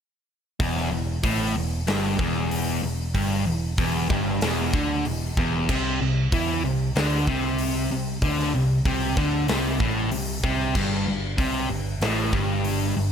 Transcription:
0.60 E1 E2, kick, open hi-hat
0.77 snare
0.92 E1 E2
1.23 A1 A2, kick, open hi-hat
1.56 E1 E2
1.87 G1 G2, snare, open hi-hat
2.19 E1 E2, kick
2.51 open hi-hat
2.83 E1 E2
3.14 G1 G2, kick, open hi-hat
3.47 E1 E2
3.78 E1 E2, kick, open hi-hat
4.09 G1 G2, kick
4.41 E1 E2, snare, open hi-hat
4.73 D2 D3, kick
5.05 E1 E2, open hi-hat
5.37 E1 E2, kick
5.69 C2 C3, kick, crash
6.02 C2 C3
6.32 E2 E3, kick, open hi-hat
6.65 C2 C3
6.96 D2 D3, snare, open hi-hat
7.27 C2 C3, kick
7.58 open hi-hat
7.91 C2 C3
8.22 D2 D3, kick, open hi-hat
8.39 snare
8.55 C2 C3
8.85 C2 C3, kick, open hi-hat
9.17 D2 D3, kick
9.48 C2 C3, snare, open hi-hat
9.80 A1 A2, kick
10.11 C2 C3, open hi-hat
10.43 C2 C3, kick
10.75 G1 G2, kick, crash
11.07 G1 G2
11.38 C2 C3, kick, open hi-hat
11.70 G1 G2
12.01 A1 A2, snare, open hi-hat
12.33 G1 G2, kick
12.64 open hi-hat
12.97 G1 G2

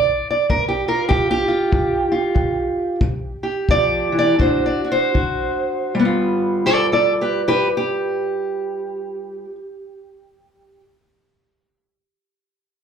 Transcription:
Already playing: D3 D5
0.31 D5
0.50 G2 A#4, kick
0.68 G4
0.88 F4 A#4
1.09 G2 G4, kick
1.31 G4
1.48 F4
1.72 G2, kick
2.12 F4
2.35 G2, kick
3.01 G3, kick
3.43 G4
3.69 F3 D5, kick
4.12 E3
4.19 D5
4.39 D3 D4 F#4 C5, kick
4.66 D5
4.84 F#4
4.92 C5
5.14 D3 F#4, kick
5.95 G3
5.99 B3
6.05 F4
6.66 A4 D5
6.92 A4 D5
7.21 G4 B4
7.48 G4 B4
7.77 G4

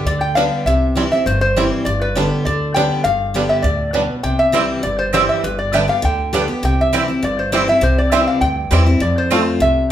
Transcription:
0.06 D2 D3 D5
0.21 G5
0.35 D3 G3 B3 D4 G4 F5
0.66 C2 C3 E5
0.95 E3 G3 C4 E4
1.12 C4 E4 E5
1.26 G1 G2 C5
1.41 C5
1.56 E3 G3 C4 E4
1.85 G1 G2 D5
2.02 B4
2.15 D3 G3 B3 D4 G4
2.45 D2 D3 D5
2.74 D3 G3 B3 D4 G4 G5
3.04 G1 G2 F5
3.34 D3 G3 B3 D4 G4
3.49 E5
3.62 D2 A2 D5
3.93 B2 G3 B3 D4 B4
4.23 C2 C3 G5
4.39 E5
4.52 E3 G3 C4 E4 C5 G5
4.83 G1 G2 D5
4.99 C5
5.13 E3 G3 C4 E4 C5 G5
5.29 E5
5.44 G1 G2 B4
5.59 D5
5.73 D3 G3 B3 D4 G4 D5 E5 G5
5.88 B3 G4 F5
6.02 D2 D3 G5
6.33 D3 G3 B3 D4 G4 D5 G5
6.48 B3 G4
6.63 C2 C3 G5
6.81 E5
6.93 E3 G3 C4 E4 C5 G5
7.08 C4 E4
7.23 G1 G2 D5
7.39 C5
7.52 E3 G3 C4 E4 C5 G5
7.68 C4 E4 E5
7.81 C2 C3 C5
7.98 D5
8.12 E3 G3 C4 E4 C5 E5 G5
8.28 F5
8.41 D2 G2 G5
8.71 E2 E3 G3 C4 E4 C5 G5
8.86 C4 E4
9.00 F2 D5
9.18 C5
9.30 F3 A3 C4 F4 C5 A5
9.60 C2 C3 E5

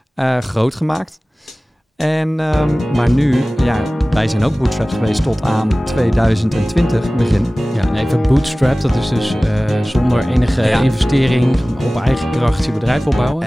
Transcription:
0.42 closed hi-hat
0.95 closed hi-hat
1.48 closed hi-hat
2.01 closed hi-hat
2.52 A#1 G#3 A#3 C#4 F4 G#4 A#4 C#5, kick, closed hi-hat, muted conga
2.68 muted clean electric guitar stroke, closed hi-hat
2.79 A#2 F4 G#4 C#5, closed hi-hat, muted conga, high conga
2.94 A#2 F4 G#4 D#5, closed hi-hat, high conga
3.07 A#1, kick, snare
3.21 muted clean electric guitar stroke, closed hi-hat
3.32 A#2 F4 G#4 C#5, open hi-hat, muted conga, low conga
3.47 muted clean electric guitar stroke, closed hi-hat
3.58 D#2 G3 A#3 C#4 D#4 A#4, muted clean electric guitar stroke, kick, closed hi-hat, high conga
3.74 D#2 D#4 G4 C#5, closed hi-hat
3.85 D#3, muted clean electric guitar stroke, closed hi-hat, muted conga
4.01 muted clean electric guitar stroke, kick, closed hi-hat
4.12 D#3, muted clean electric guitar stroke, kick, snare, muted conga, high conga
4.27 D#4 G4 C#5, closed hi-hat
4.39 G1, muted clean electric guitar stroke, open hi-hat, low conga
4.54 muted clean electric guitar stroke, closed hi-hat
4.63 G#1 F#3 G#3 C4 D#4 F#4 G#4 C5, kick, closed hi-hat, muted conga
4.80 muted clean electric guitar stroke, closed hi-hat
4.92 G#2 D#4 F#4 C5, closed hi-hat, high conga
5.06 G#2 D#4 F#4 D#5, closed hi-hat, high conga
5.18 G#1, kick, snare, muted conga
5.33 muted clean electric guitar stroke, closed hi-hat
5.44 G#2 D#4 F#4 C5, open hi-hat, muted conga, low conga
5.59 muted clean electric guitar stroke, closed hi-hat
5.70 F1 F3 G#3 C4 D#4 G#4, muted clean electric guitar stroke, kick, closed hi-hat, high conga
5.86 F1 D#4 G#4 C5, closed hi-hat
5.97 F2, muted clean electric guitar stroke, closed hi-hat, muted conga
6.13 muted clean electric guitar stroke, kick, closed hi-hat
6.24 F2, muted clean electric guitar stroke, kick, snare, muted conga, high conga
6.40 muted clean electric guitar stroke, closed hi-hat
6.51 A1 D#4 G#4 C5, open hi-hat, low conga
6.66 muted clean electric guitar stroke, closed hi-hat
6.76 A#1 F3 G#3 A#3 C4 F4 G#4 C#5, kick, closed hi-hat, muted conga
6.85 C#4
6.93 muted clean electric guitar stroke, closed hi-hat
7.04 A#2 F4 G#4 C#5, closed hi-hat, muted conga, high conga
7.18 A#2 F4 G#4 D#5, closed hi-hat, high conga
7.30 A#1, kick, snare, muted conga
7.45 muted clean electric guitar stroke, closed hi-hat
7.57 A#2 F4 G#4 C#5, open hi-hat, muted conga, low conga
7.71 muted clean electric guitar stroke, snare, closed hi-hat
7.82 D#2 D#3 G3 A#3 C#4 G4, muted clean electric guitar stroke, kick, closed hi-hat, high conga
7.98 D#2 D#4 G4 C#5, closed hi-hat
8.10 D#3, muted clean electric guitar stroke, closed hi-hat, muted conga
8.25 muted clean electric guitar stroke, kick, closed hi-hat
8.36 D#3, muted clean electric guitar stroke, kick, snare, muted conga, high conga
8.51 muted clean electric guitar stroke, closed hi-hat
8.62 G1 D#4 G4 C#5, open hi-hat, low conga
8.78 muted clean electric guitar stroke, closed hi-hat
8.88 G#1 F#3 G#3 C4 D#4 F#4 G#4 C5, kick, closed hi-hat, muted conga
9.04 muted clean electric guitar stroke, closed hi-hat
9.16 G#2 D#4 F#4 C5, closed hi-hat, high conga
9.30 G#2 D#4 F#4 D#5, closed hi-hat, high conga
9.42 G#1, kick, snare, muted conga
9.56 muted clean electric guitar stroke, closed hi-hat, high conga
9.68 G#2 D#4 F#4 C5, closed hi-hat, muted conga, low conga
9.83 muted clean electric guitar stroke, snare, closed hi-hat
9.94 F1 F3 G#3 C4 D#4 G#4, muted clean electric guitar stroke, kick, closed hi-hat, muted conga, high conga
10.09 F1 D#4 G#4 C5, closed hi-hat
10.21 F2, muted clean electric guitar stroke, closed hi-hat
10.36 muted clean electric guitar stroke, kick, closed hi-hat
10.48 F2, muted clean electric guitar stroke, kick, snare, high conga
10.63 muted clean electric guitar stroke, closed hi-hat
10.74 A1 D#4 G#4 C5, closed hi-hat, muted conga, low conga
10.89 muted clean electric guitar stroke, closed hi-hat
11.00 A#1 F3 G#3 A#3 C#4 F4 G#4 C#5, kick, closed hi-hat, muted conga
11.15 muted clean electric guitar stroke, closed hi-hat
11.26 A#2 F4 G#4 C#5, closed hi-hat, muted conga, high conga
11.41 A#2 F4 G#4 D#5, closed hi-hat, high conga
11.54 A#1, kick, snare, muted conga
11.68 muted clean electric guitar stroke, closed hi-hat
11.79 A#2 F4 G#4 C#5, open hi-hat, low conga
11.95 muted clean electric guitar stroke, snare, closed hi-hat
12.06 D#2 D#3 G3 A#3 C#4 G4, muted clean electric guitar stroke, kick, closed hi-hat, muted conga, high conga
12.21 D#2 D#4 G4 C#5, closed hi-hat
12.32 D#3, muted clean electric guitar stroke, closed hi-hat, muted conga
12.48 muted clean electric guitar stroke, kick, closed hi-hat
12.59 D#3, muted clean electric guitar stroke, kick, snare, muted conga, high conga
12.74 muted clean electric guitar stroke, closed hi-hat
12.85 G1 D#4 G4 C#5, open hi-hat, muted conga, low conga
13.01 muted clean electric guitar stroke, closed hi-hat
13.12 G#1 F#3 G#3 B3 D#4 F#4 G#4 C5, kick, closed hi-hat
13.20 C4
13.27 muted clean electric guitar stroke, closed hi-hat

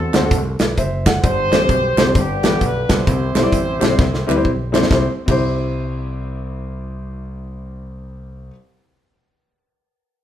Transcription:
Already playing: D3 C4 F#4 A4
0.14 D2 A3 C4 D4 F#4 C5, snare, clap, closed hi-hat
0.23 A3 C4 D4 F#4 A4
0.31 C2, kick, closed hi-hat
0.59 B1 B4 D5, snare, clap, closed hi-hat
0.77 F#1 C5 E5, kick, closed hi-hat
1.06 D5 F#5, kick, snare, clap, closed hi-hat
1.23 G1 G2 G4 C5, kick, closed hi-hat
1.50 A1 G3 C4 D4 G4 C5, snare, clap, closed hi-hat
1.60 G3 C4 D4 G4 C5
1.69 B1, kick, closed hi-hat
1.97 C2 G3 C4 D4 G4 C5, snare, clap, closed hi-hat
2.06 G3 C4 D4 G4 C5
2.15 G1 G2 B3 D4 G4, kick, closed hi-hat
2.43 A1 G3 B3 D4 G4 B4, snare, clap, closed hi-hat
2.52 G3 B3 D4 G4 A4
2.61 B1 B4, kick, closed hi-hat
2.89 C2 G3 B3 D4 E4 G4 B4, kick, snare, clap, closed hi-hat
2.93 C5
3.07 C2 C3, kick, closed hi-hat
3.35 B1 G3 C4 E4 G4 C5, snare, clap, closed hi-hat
3.42 G3 C4 E4 G4 D5
3.52 A1, kick, closed hi-hat
3.79 B1 G3 C4 E4 G4 C5, snare, clap, closed hi-hat
3.89 G3 C4 E4 G4 C5
3.99 C2, kick, snare
4.14 snare
4.27 D2 G3 C4 E4 G4 B4, clap
4.35 G3 C4 E4 G4 C5
4.45 B1, kick
4.72 G3 C4 E4 G4 C5, snare, clap
4.83 snare
4.88 C2 C4 E4, kick, snare, clap
4.92 G4 C5
5.26 C2 C4 E4 G4, kick, clap, crash
5.31 C5

